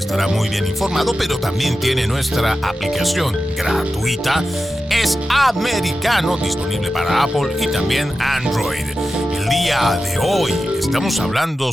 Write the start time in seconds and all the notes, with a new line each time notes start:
Already playing: G2
0.09 C4 E4 G4 D5
0.26 E2 C4 E4 G4, high conga, short guiro
0.45 short guiro
0.60 D2 A4, high conga, long guiro
0.94 D4 F4 G4 A4, high conga, short guiro
1.12 short guiro
1.29 A1 A4, high conga, long guiro
1.45 D4 F4 A4
1.63 F2 D4 F4 A4, high conga, short guiro
1.80 G4, short guiro
1.97 D2, high conga, long guiro
2.31 D4 F4 A4, high conga, short guiro
2.48 short guiro
2.66 A1 C5, high conga, long guiro
2.82 D4 F4 A4 D5
2.99 F2 D4 F4 A4, high conga, short guiro
3.16 short guiro
3.33 D2 A4, high conga, long guiro
3.67 D4 F4 G4 A4, high conga, short guiro
3.85 short guiro
4.01 A1 A4, high conga, long guiro
4.18 D4 F4 A4
4.35 F2 D4 F4 A4, high conga, short guiro
4.54 D5, short guiro
4.70 D2, high conga, long guiro
5.04 D4 F4 A4, high conga, short guiro
5.21 short guiro
5.38 A1, high conga, long guiro
5.55 D4 F4 A4, high conga
5.72 F2 D4 F4 A4, short guiro
5.78 low conga
5.89 low conga, short guiro
6.07 D2, high conga, low conga, long guiro
6.23 D4 F4 A4
6.40 D4 F4 A4, high conga, short guiro
6.58 short guiro
6.64 A4
6.74 A1 C5, high conga, low conga, long guiro
6.86 A4
6.98 A4
7.09 A1 D4 F4 A4 C5, high conga, short guiro
7.21 A4
7.26 short guiro
7.33 A4
7.42 D2 C5, high conga, long guiro
7.54 A4
7.59 D4 F4 A4
7.66 A4
7.77 D4 F4 G4, high conga, short guiro
7.94 short guiro
8.10 A1, high conga, low conga, long guiro
8.44 A1 D4 F4 A4, high conga, short guiro
8.63 short guiro
8.78 D2, high conga, low conga, long guiro
8.96 D4 F4 A4
9.12 D4 F4 A4, high conga, short guiro
9.30 short guiro
9.47 A1 F5, high conga, low conga, long guiro
9.65 D5
9.81 A#1 D4 F4 A4 F5, high conga, low conga, short guiro
9.98 D5, short guiro
10.15 A1 A4, high conga, low conga, long guiro
10.32 C#4 E4 G4 A4
10.49 C#4 E4 A4, high conga, short guiro
10.67 G4, short guiro
10.83 E2 C#4, high conga, low conga, long guiro
11.00 A3
11.17 A1 C#4 E4 A4, high conga, low conga, short guiro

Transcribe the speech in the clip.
estará muy bien informado, pero también tiene nuestra aplicación gratuita. Es americano, disponible para Apple y también Android. El día de hoy estamos hablando